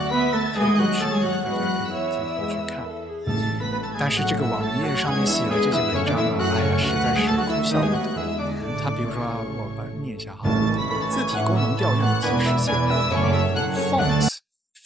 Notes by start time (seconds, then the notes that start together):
Already playing: D2 F#4 D5 F#5 F#6
0.11 B3 B4 E5 B5 B6
0.33 A3 A4 A5 A6
0.55 D#2 G#3 A3 B3 G#4 D#5 G#5 G#6
0.78 F#3 F#4 F#5 F#6
1.00 A3 A4 C#5 A5 A6
1.11 G#3 G#4 G#5 G#6
1.22 F#3 F#4 F#5 F#6
1.45 E2 F#3 G#3 B3 F#4 B4 F#5 F#6
1.90 E3 E4 C#5 E5 E6
2.27 D5
2.36 G#3 B3 E5
2.49 C#5
2.59 B4
2.82 A4
3.04 G#4
3.27 A1 A2 A3 C#4 A4 A5 A6
3.60 B3 B4 B5 B6
3.71 B3 B4 B5 B6
3.83 A3 A4 A5 A6
3.94 G#3 G#4 G#5 G#6
4.16 F#3 F#4 A4 F#5 F#6
4.39 E3 E4 E5 E6
4.61 A3 A4 C#5 A5 A6
4.83 F#3 F#4 F#5 F#6
5.05 E2 G#3 B3 D4 G#4 G#5 G#6
5.27 E3 E4 E5 E6
5.50 G#3 G#4 B4 G#5 G#6
5.72 E3 E4 E5 E6
5.94 F#2 C#3 A3 C#4 A4 C#5 C#6
6.05 D3 D4 D5 D6
6.16 E3 E4 E5 E6
6.38 F#3 F#4 F#5 F#6
6.60 C#3 C#4 C#5 C#6
6.82 D2 F#3 D4 F#4 B4 F#5 F#6
7.15 G#3 G#4 G#5 G#6
7.26 A3 A4 A5 A6
7.37 F#3 F#4 F#5 F#6
7.48 E3 E4 E5 E6
7.70 D#2 D#3 B3 D#4 B4 D#5 D#6
7.81 G#3 G#4 G#5 G#6
7.92 F#3 F#4 F#5 F#6
8.15 E2 E3 G#3 D4 E4 G#4 E5 E6
8.38 D3 D4 D5 D6
8.61 A1 D3 A3 D4 E4 A4 D5 D6
9.08 C#3 C#4 C#5 C#6
10.44 A1 A2 E3 C#4 E4 A4 C#5 A5 C#6 A6
10.67 C#4 A4
10.79 B5 B6
10.89 A1 A2 C#4 A4 B5 B6
11.01 A5 A6
11.11 C#4 A4 G#5 G#6
11.33 A1 A2 C#4 E4 A4 F#5 F#6
11.56 C#4 A4 E5 E6
11.78 A1 A2 E3 C#4 A4 C#5 A5 C#6 A6
12.00 C#4 A4 F#5 F#6
12.22 E1 E2 E3 B3 D4 B4 D5 G#5 B5 G#6
12.45 D4 B4 E5 E6
12.66 E1 E2 E3 D4 B4 D5 G#5 B5 G#6
12.88 D4 B4 E5 E6
13.10 F#1 F#2 F#3 A3 C#4 A4 C#5 A5 C#6
13.21 D5 D6
13.32 C#4 A4 E5 E6
13.54 F#1 F#2 F#3 C#4 A4 C#5 F#5 A5 F#6
13.76 C#4 A4 C#5 C#6
13.98 D2 A3 D4 A4 D5 F#5 A5 F#6
14.10 A5 A6
14.20 D4 A4 F#5 F#6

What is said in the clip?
贴过去啊，大家可以自己过去看。但是这个网页上面写的这些文章啊，哎呀，实在是哭笑不得。他比如说，我把念一下哈，字体功能调用及实现，Font